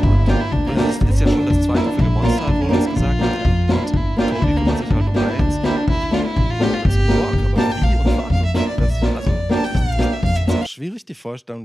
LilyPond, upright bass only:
\new Staff \with { instrumentName = "Upright bass" } { \clef bass \time 2/4 \tempo 4 = 124 g,,4 d,4 | g,,4 f,4 | bes,,4 f,4 | bes,,4 f,4 |
g,,4 d,4 | g,,4 d,4 | d,4 a,,4 | g,,4 g,,8 a,,8 |
bes,,4 f,4 | bes,,4 f,4 | bes,,4 f,4 | }